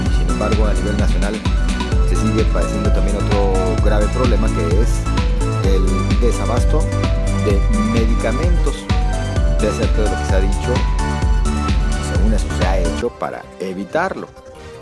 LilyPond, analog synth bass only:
\new Staff \with { instrumentName = "Analog synth bass" } { \clef bass \time 4/4 \key a \mixolydian \tempo 4 = 129 b,,8 b,,8. b,,8. b,,16 r8. b,,16 b,,8. | a,,8 a,,8. a,,8. r8. a,,8. a,,8 | a,,8 a,,8. a,,8. a,,8. a,,8. a,8 | g,,8 g,,8. g,,8. g,,8. g,,8. g,,8 |
g,,8 g,,8. g,,8. g,,16 r8. g,,16 g,,8. | d,8 d,8. d,8. r8. d,8. d,8 | d,8 d,8. d,8. d,8. d,8. d,8 | }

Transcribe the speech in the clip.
Y sin embargo, a nivel nacional se sigue padeciendo también otro grave problema que es el desabasto de medicamentos. Pese a todo lo que se ha dicho, y según eso se ha hecho para evitarlo.